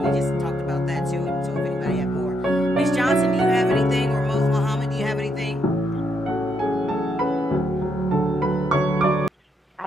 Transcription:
X:1
M:3/4
L:1/8
Q:1/4=99
K:C#phr
V:1 name="Upright piano"
[^EGc^e]4 z2 | z2 [Cc] [Dd] [Ee] [Ff] | [CFAc]4 z2 | z2 [Ff] [Gg] [Aa] [Bb] |
z2 [Aa] [Bb] [cc'] [dd'] |]
V:2 name="Upright piano" clef=bass
C,, ^E, C, [E,g] [C,^e] [E,c] | [B,,,B,,] B,, F, B,, F, B,, | [C,,C,] C, [C,,C,] C, G, C, | [A,,,A,,] C A, C A, C |
[D,,,D,,] F, D, F, D, F, |]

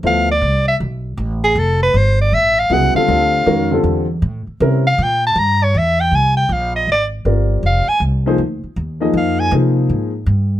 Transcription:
X:1
M:4/4
L:1/8
Q:"Swing" 1/4=158
K:C
V:1 name="Soprano saxophone"
f d2 e z3 ^G | A B c d e f ^f =f- | f4 z4 | z f g a _b _d e g |
[K:Fdor] a g f e d z3 | f a z6 | f a z6 |]
V:2 name="Grand piano"
[F,B,EAc] z6 z | z6 [^C,^F,B,E^G] [D,=G,=C=FA] | [D,G,CFA]2 [_E,^G,^C^F_B] [D,=G,=C=FA]2 z3 | [G,C_DE_B] z6 z |
[K:Fdor] z6 [G,CFBd]2- | [G,CFBd] z2 [F,B,EAc] z3 [F,B,EAe]- | [F,B,EAe]2 [F,B,EAc]3 z3 |]
V:3 name="Upright bass" clef=bass
D,,2 C,,2 B,,,2 A,,,2 | F,,,2 G,,,2 A,,,2 C,, z | D,,2 F,,2 E,,2 A,, z | C,2 _B,,2 G,,2 E,,2 |
[K:Fdor] C,,2 B,,,2 A,,,2 G,,,2 | F,,, z C,,2 D,, z E,,2 | F,,2 C,2 A,,2 G,,2 |]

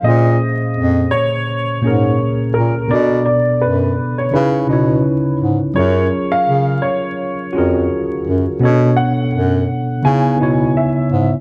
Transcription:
X:1
M:4/4
L:1/16
Q:"Swing 16ths" 1/4=84
K:Gblyd
V:1 name="Upright piano"
e6 d8 B2 | =d2 d2 =B3 _d _c6 z2 | d3 f3 d8 z2 | z2 ^f6 a4 _f3 z |]
V:2 name="Tine electric piano"
[B,,B,DAc]4 z6 [B,,B,DAB]4 z2 | [=B,,=B,=D=A=d]4 z4 [_D,_DE_F_c]2 [D,DEF_d]4 z2 | [G,DFAB]4 z6 [DFGAB]4 z2 | [=B,,=B,D=D=A_d]4 z4 [D,_CE_Fd]2 [D,CEFd]4 z2 |]
V:3 name="Bass clarinet" clef=bass
B,,2 z2 F,,2 z4 A,,2 z2 B,, z | =B,,2 z2 ^F,,2 z2 D,2 _C,2 z2 A,, z | G,,2 z2 D,2 z4 F,,2 z2 G,, z | =B,,2 z2 ^F,,2 z2 D,2 _C,2 z2 A,, z |]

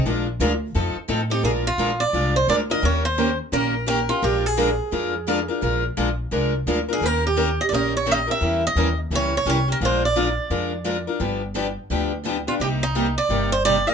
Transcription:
X:1
M:4/4
L:1/16
Q:"Swing" 1/4=172
K:Bbmix
V:1 name="Steel-string acoustic guitar"
z12 z2 G2 | A2 F4 d4 c2 d2 e2 | _d2 c4 z2 B4 B2 F2 | G2 A12- A2- |
A2 z12 A2 | B2 G4 e3/2 d/2 e2 _d2 e2 =e2- | =e2 _e4 z2 ^c2 c2 c2 B2 | c2 d12- d2- |
d2 z12 F2 | G2 E4 d4 c2 d2 e2 |]
V:2 name="Steel-string acoustic guitar"
[F,A,DFB]2 z2 [F,A,DFB] z3 [F,CE=A]2 z2 [F,CEA] z [CEA]2 | [F,A,DFB]2 z2 [F,A,DFB] z3 [F,A,DFB]2 z2 [F,A,DFB] z [DFB]2 | [E,B,_DGB]2 z2 [E,B,DGB] z3 [E,B,DGB]2 z2 [E,B,DGB] z [DGB]2 | [F,A,DFB]2 z2 [F,A,DFB] z3 [F,A,DFB]2 z2 [F,A,DFB] z [DFB]2 |
[F,A,DFB]2 z2 [F,A,DFB] z3 [F,A,DFB]2 z2 [F,A,DFB] z [DFB]2 | [E,B,_DGB]2 z2 [E,B,DGB] z3 [E,B,DGB]2 z2 [E,B,DGB] z [DGB]2 | [=E,B,^CG]2 z2 [E,B,CG] z3 [E,B,CG]2 z2 [E,B,CG] z [B,CG]2 | [F,A,DFB]2 z2 [F,A,DFB] z3 [F,A,DFB]2 z2 [F,A,DFB] z [DFB]2 |
[D,F,=B,DG]2 z2 [D,F,B,DG] z3 [D,F,B,DG]2 z2 [D,F,B,DG] z [B,DG]2 | [C,G,B,EG]2 z2 [C,G,B,EG] z3 [C,G,B,EG]2 z2 [C,G,B,EG] z [B,EG]2 |]
V:3 name="Steel-string acoustic guitar"
[F,A,DFB]2 z2 [F,A,DFB] z3 [F,CE=A]2 z2 [F,CEA] z3 | [F,A,DFB]2 z2 [F,A,DFB] z3 [F,A,DFB]2 z2 [F,A,DFB] z3 | [E,B,_DGB]2 z2 [E,B,DGB] z3 [E,B,DGB]2 z2 [E,B,DGB] z3 | [F,A,DFB]2 z2 [F,A,DFB] z3 [F,A,DFB]2 z2 [F,A,DFB] z3 |
[F,A,DFB]2 z2 [F,A,DFB] z3 [F,A,DFB]2 z2 [F,A,DFB] z3 | [E,B,_DGB]2 z2 [E,B,DGB] z3 [E,B,DGB]2 z2 [E,B,DGB] z3 | [=E,G,^C=EB]2 z2 [E,G,CEB] z3 [E,G,CEB]2 z2 [E,G,CEB] z3 | [F,A,DFB]2 z2 [F,A,DFB] z3 [F,A,DFB]2 z2 [F,A,DFB] z3 |
[D,F,=B,DG]2 z2 [D,F,B,DG] z3 [D,F,B,DG]2 z2 [D,F,B,DG] z3 | [C,G,B,EG]2 z2 [C,G,B,EG] z3 [C,G,B,EG]2 z2 [C,G,B,EG] z3 |]
V:4 name="Upright bass" clef=bass
B,,,4 D,,4 F,,2 z2 =A,,4 | B,,,4 B,,,4 C,,4 D,,4 | E,,8 B,,,8 | B,,,8 F,,8 |
B,,,4 B,,,4 C,,4 D,,4 | E,,8 B,,,8 | =E,,4 _E,,4 ^C,,4 =C,,4 | B,,,8 F,,8 |
G,,,8 D,,8 | C,,8 G,,,8 |]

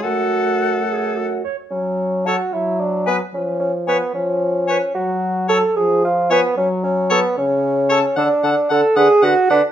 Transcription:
X:1
M:6/8
L:1/16
Q:3/8=74
K:F#m
V:1 name="Flute"
f8- f2 z2 | z4 a z4 z g z | z4 g z4 z g z | z4 a z4 z g z |
z4 a z4 z a z | [K:Dlyd] a2 a2 a2 f2 f2 f2 |]
V:2 name="Oboe"
A8- A z3 | z4 c z4 z B z | z4 c z4 z c z | z4 c z4 z c z |
z4 c z4 z c z | [K:Dlyd] f2 f2 f2 f2 f2 f2 |]
V:3 name="Clarinet"
F6 G2 F2 c2 | z4 A z4 z B z | z4 B z4 z B z | z4 A z4 z B z |
z4 A z4 z A z | [K:Dlyd] A2 A2 A2 B2 B2 B2 |]
V:4 name="Bassoon"
F,,8- F,,2 z2 | C4 F2 E2 D2 B,2 | C2 C2 B,2 C6 | F4 A2 G2 ^E2 B,2 |
C2 C2 B,2 C6 | [K:Dlyd] D4 A2 G2 F2 D2 |]
V:5 name="French horn" clef=bass
A,8- A,2 z2 | F,6 F,6 | ^E,6 E,6 | F,6 ^E,6 |
F,6 C,6 | [K:Dlyd] D,2 D,2 D,2 D,2 D,2 D,2 |]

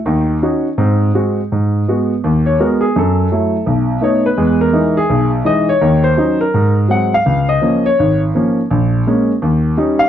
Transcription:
X:1
M:4/4
L:1/8
Q:"Swing" 1/4=167
K:G#phr
V:1 name="Grand piano"
z8 | [K:G#m] z4 z c A G | =A4 z2 c B- | B A2 G2 z d c- |
c ^B2 A2 z f ^e- | ^e d2 c2 z3 | z6 z ^e |]
V:2 name="Grand piano" clef=bass
[D,,D,]2 [CDF] z [G,,^B,]2 [G,B,F] z | [K:G#m] G,,2 [G,B,F] z D,,2 [G,B,F] z | F,,2 [F,=A,E] z B,,,2 [A,B,D] z | [E,,G,]2 [E,G,D] z B,,,2 [E,G,D] z |
[D,,D,]2 [F,CD] z G,,2 [F,G,^B,] z | C,,2 [^E,A,C] z G,,,2 [E,A,C] z | A,,,2 [G,A,C] z D,,2 [=G,CD] z |]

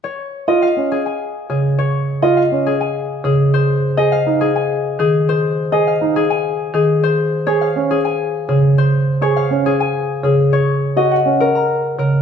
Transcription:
X:1
M:3/4
L:1/16
Q:1/4=103
K:Db
V:1 name="Harp"
d3 e f2 A a3 A2 | d3 e f2 A a3 A2 | c3 e f2 A a3 A2 | c3 e f2 A a3 A2 |
c3 d f2 A a3 A2 | c3 d f2 A a3 A2 | d3 e g2 B b3 B2 |]
V:2 name="Grand piano"
z3 F z D z6 | z3 F z D z6 | z3 A z E z6 | z3 A z E z6 |
z3 A z D z6 | z3 A z D z6 | z3 G z D z6 |]
V:3 name="Marimba" clef=bass
z8 z2 D, z | z8 z2 D, z | z8 z2 E, z | z8 z2 E, z |
z8 z2 D, z | z8 z2 D, z | z8 z2 D, z |]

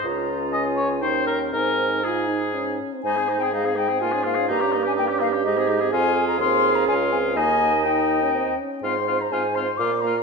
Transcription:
X:1
M:3/4
L:1/16
Q:1/4=124
K:Ab
V:1 name="Flute"
b4 a4 g4 | a4 a6 z2 | a3 g f2 g2 a2 f2 | b3 a g2 f2 e4 |
a3 b c'3 b a2 a2 | a4 g6 z2 | [K:Fdor] c'3 b a2 c'2 d'2 b2 |]
V:2 name="Clarinet"
F8 E4 | E4 E6 z2 | c4 A4 F4 | G12 |
A12 | e8- e2 z2 | [K:Fdor] c12 |]
V:3 name="Oboe"
z4 e2 d2 c2 B2 | B4 A6 z2 | E A E A E A E A F A F A | E G E G E G E G E A E A |
F4 F4 F4 | E4 E6 z2 | [K:Fdor] F2 F2 F2 F2 F2 F2 |]
V:4 name="French horn"
D8 D4 | C4 F2 E2 D3 C | A, C A, C A, C A, C B, D B, D | B, D B, D B, D B, D A, C A, C |
C4 C4 D2 C2 | B,4 E3 D C2 D2 | [K:Fdor] C2 C2 C2 C2 B,2 B,2 |]
V:5 name="Bassoon" clef=bass
D,,8 E,,4 | A,,8- A,,2 z2 | A,,12 | G,,8 A,,4 |
F,,4 E,,4 D,,4 | E,,8- E,,2 z2 | [K:Fdor] A,,4 A,,4 B,,4 |]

